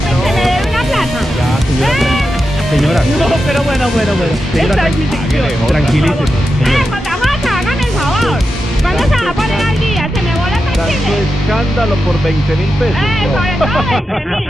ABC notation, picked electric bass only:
X:1
M:4/4
L:1/8
Q:1/4=154
K:Gm
V:1 name="Picked electric bass" clef=bass
F,,, F,,, C,, E,, C,2 E,, E,, | F,,, F,,, C,, F,,, G,,,2 E,, F,,, | F,,, F,,, F,,, G,,, F,,2 G,,, G,,, | G,,,2 G,,, B,,,2 D,, G,,, z |
G,,, G,,, F,,, z2 B,,,3 | G,,,2 G,,, B,,,2 D,, G,,, z | G,,, G,,, F,,, z B,,,3 G,,,- | G,,,8- |
G,,,8 |]